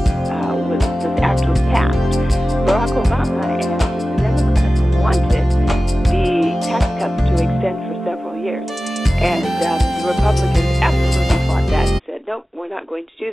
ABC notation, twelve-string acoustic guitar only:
X:1
M:4/4
L:1/16
Q:1/4=80
K:F
V:1 name="Twelve-string acoustic guitar"
[F,,F,A,CG]2 C2 A,2 C2 F,2 G2 C2 G2 | F,,2 D2 A,2 D2 F,2 F2 D2 F2 | F,,2 C D A,2 D2 z8 | F,,2 A,2 C2 G2 F,2 C2 A,2 G2 |]